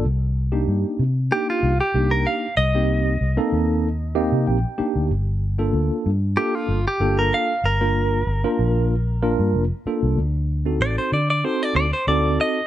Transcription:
<<
  \new Staff \with { instrumentName = "Clean electric guitar" } { \time 4/4 \key g \minor \tempo 4 = 95 r2 g'16 f'8 g'8 bes'16 f''8 | ees''2. r4 | r2 g'16 f'8 g'8 bes'16 f''8 | bes'2. r4 |
r4 d''16 c''16 d''16 d''16 c''16 d''16 d''16 c''16 d''8 ees''8 | }
  \new Staff \with { instrumentName = "Tine electric piano" } { \time 4/4 \key g \minor << { r1 | r2 r8 ees''8 g''4 | r1 | r1 |
r1 | } \\ { r8. <bes d' ees' g'>8. r8 <bes d' ees' g'>8. r16 <bes d' ees' g'>8. r16 | r16 <bes c' ees' g'>8. r16 <bes c' ees' a'>8. r8 <bes c' ees' g'>8. r16 <bes d' ees' g'>8 | r8. <bes d' f' a'>8. r8 <bes d' f' a'>8. r16 <bes d' f' a'>8. r16 | r16 <bes d' f' bes'>8. r16 <bes d' f' bes'>8. r8 <bes d' f' bes'>8. r16 <bes d' f' a'>8 |
r8. <c' ees' fis' a'>8. r8 <c' ees' fis' a'>8. r16 <c' ees' fis' a'>8. r16 | } >> }
  \new Staff \with { instrumentName = "Fingered electric bass" } { \clef bass \time 4/4 \key g \minor c,4 g,16 r16 c8 r8 c,16 r16 c,8 r8 | c,4 c,16 r16 ees,4~ ees,16 c16 bes,,16 r8 d,16 | g,,4 d,16 r16 g,8 r8 g,,16 r16 g,,8 r8 | g,,4 g,,16 r16 bes,,4~ bes,,16 g,16 f,,16 r8 c,16 |
d,4 a,,16 r16 d8 r8 d,16 r16 d,8 r8 | }
>>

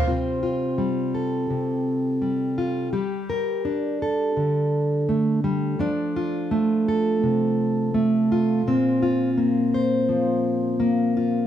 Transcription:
\new Staff \with { instrumentName = "Steel-string acoustic guitar" } { \time 4/4 \key g \dorian \tempo 4 = 84 << { <g c' f' c''>8 f'4 a'2 f'8 | g'8 bes'4 a'2~ a'8 | d'8 f'4 a'2 f'8 | c'8 f'4 c''2 f'8 | } \\ { c4 g4 c4 g4 | g4 d'4 d4 a8 g8 | f4 a4 c4 a4 | bes,4 bes4 f4 bes4 | } >> }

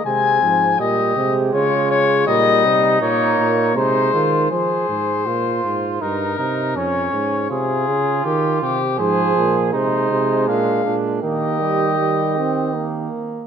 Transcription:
<<
  \new Staff \with { instrumentName = "Cornet" } { \time 3/4 \key aes \major \tempo 4 = 80 aes''4 ees''4 des''8 des''8 | ees''4 des''4 c''4 | c''2 bes'4 | des''4 aes'4 g'8 g'8 |
\key ees \major c''4 c''4 f''8 r8 | ees''2~ ees''8 r8 | }
  \new Staff \with { instrumentName = "Flugelhorn" } { \time 3/4 \key aes \major c'4 g'4 f'4 | ees'2 ees'8 f'8 | aes'4 f'4 ees'8 ees'8 | des'4 f'2 |
\key ees \major aes'4 ees'4 d'8 d'8 | g'2~ g'8 r8 | }
  \new Staff \with { instrumentName = "Trombone" } { \clef bass \time 3/4 \key aes \major aes8 f8 g8 aes4. | g4 bes4 aes4 | r2. | r2. |
\key ees \major f4 aes2 | bes8 g8 g8 c'8 bes4 | }
  \new Staff \with { instrumentName = "Bass trombone" } { \clef bass \time 3/4 \key aes \major c8 aes,8 bes,8 c8 des4 | bes,8 c8 bes,8 bes,8 c8 ees8 | f8 aes,8 bes,8 aes,8 g,8 c8 | f,8 aes,8 c8 des8 ees8 c8 |
\key ees \major aes,8 bes,8 c8 c8 bes,8 bes,8 | ees2~ ees8 r8 | }
>>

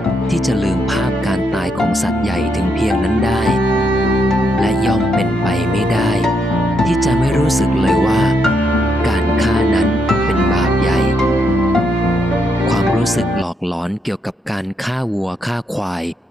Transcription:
<<
  \new Staff \with { instrumentName = "Felt piano" } { \time 3/4 \key d \minor \tempo 4 = 108 << { e''2~ e''8 r8 | f''2 g''4 | a''4. a''8 g''8 g''16 e''16 | f''2 bes''4 |
a''2 a''4 | f'''2. | e'''2 c'''8 r8 | f''2 g''4 | } \\ { c,16 a'16 e'16 a'16 e'16 a'16 e'16 a'16 e'16 a'16 g'16 a'16 | d,8 a,8 <d' f'>8 a8 <d' f'>8 a,8 | c,8 g,8 <e' g'>8 c'8 <e' g'>8 g,8 | bes,,8 f,8 <f' bes'>8 d'8 <f' bes'>8 f,8 |
c,8 c8 <e' a'>8 e'8 <e' a'>8 c8 | d,8 a,8 <f' a'>8 d'8 <f' a'>8 a,8 | c,8 g,8 <g' c''>8 e'8 <g' c''>8 g,8 | bes,,8 f,8 <bes' d''>8 d'8 <bes' d''>8 f,8 | } >> }
  \new Staff \with { instrumentName = "String section" } { \time 3/4 \key d \minor << { a'2. | a'2. | g'2. | bes'2. |
a'2.~ | a'2. | c''2. | bes'2. | } \\ { <a e'>2. | <a f'>2. | <c' e'>2. | <d' f'>2. |
<c' e'>2. | <d' f'>2. | <c' g'>2. | <d' f'>2. | } >> }
  \new Staff \with { instrumentName = "Cello" } { \time 3/4 \key d \minor c'4 c'8 d'8 e'8 d'8 | r4 d'8 e'8 f'8 g'8~ | g'2 e'4 | f'2 d'4 |
e'4 c'4 e'4 | d'4 f'4 e'8 d'8 | g'8 f'8 g'4 e'4 | f'4 d'8 g'8 f'8 d'8 | }
  \new Staff \with { instrumentName = "Double bass" } { \clef bass \time 3/4 \key d \minor c,2. | d,2. | c,2. | bes,,2. |
c,2. | d,2. | c,2. | bes,,2. | }
>>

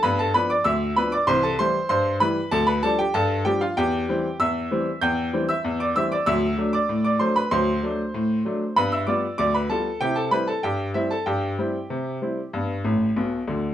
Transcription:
<<
  \new Staff \with { instrumentName = "Grand piano" } { \time 2/4 \key c \major \tempo 4 = 96 <b' b''>16 <a' a''>16 <b' b''>16 <d'' d'''>16 <e'' e'''>8 <b' b''>16 <d'' d'''>16 | <c'' c'''>16 <a' a''>16 <c'' c'''>8 <c'' c'''>8 <b' b''>8 | <a' a''>16 <b' b''>16 <a' a''>16 <g' g''>16 <a' a''>8 <g' g''>16 <f' f''>16 | <g' g''>4 <e'' e'''>4 |
<g'' g'''>8. <e'' e'''>8 <d'' d'''>16 <e'' e'''>16 <d'' d'''>16 | <e'' e'''>8. <d'' d'''>8 <d'' d'''>16 <c'' c'''>16 <b' b''>16 | <c'' c'''>2 | <b' b''>16 <e'' e'''>16 <d'' d'''>8 <d'' d'''>16 <b' b''>16 <a' a''>8 |
<g' g''>16 <a' a''>16 <b' b''>16 <a' a''>16 <g' g''>8 <e' e''>16 <a' a''>16 | <g' g''>2~ | <g' g''>4. r8 | }
  \new Staff \with { instrumentName = "Grand piano" } { \clef bass \time 2/4 \key c \major <g, b>8 <f b d'>8 d,8 <f b d'>8 | <c, e>8 <e g e'>8 g,8 <e g e'>8 | d,8 <f g d'>8 g,8 <f g d'>8 | e,8 <e g c'>8 e,8 <e g c'>8 |
e,8 <e g c'>8 e,8 <e g c'>8 | <d, fis>8 <fis a d'>8 a,8 <fis a d'>8 | <d, fis>8 <fis a d'>8 a,8 <fis a d'>8 | <g, b>8 <g b f'>8 d,8 <g b f'>8 |
<c e'>8 <g c' e'>8 g,8 <g c'>8 | g,8 <g c' e'>8 c8 <g c' e'>8 | <g, b>8 <a,, a,>8 <b,, b,>8 <d, d>8 | }
>>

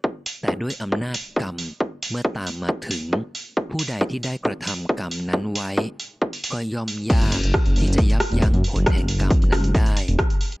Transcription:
<<
  \new Staff \with { instrumentName = "Detuned saw bass" } { \clef bass \time 4/4 \key e \mixolydian \tempo 4 = 136 r1 | r1 | r1 | r1 |
r16 fis,,16 fis,,16 fis,,16 r16 fis,,16 fis,,16 fis,,16 r8. e,,8 fis,16 r16 fis,,16 | r16 fis,,16 fis,,16 fis,,16 r16 fis,,16 fis,,16 fis,,16 r8. e,,16 r4 | }
  \new DrumStaff \with { instrumentName = "Drums" } \drummode { \time 4/4 bd8 hho8 bd8 hho8 bd8 hho8 bd8 hho8 | bd8 hho8 bd8 hho8 bd8 hho8 bd8 hho8 | bd8 hho8 bd8 hho8 bd8 hho8 bd8 hho8 | bd8 hho8 bd8 hho8 bd16 hho16 hho8 r8 hho8 |
<cymc hh bd>16 hh16 hho16 hh16 <hh bd ss>16 hh16 hho16 hh16 <hh bd>16 hh16 <hho ss>16 hh16 <hh bd>16 hh16 hho16 hh16 | <hh bd ss>16 hh16 hho16 hh16 <hh bd>16 hh16 <hho ss>16 hh16 <hh bd>16 hh16 hho16 hh16 <hh bd ss>16 hh16 hho16 hh16 | }
>>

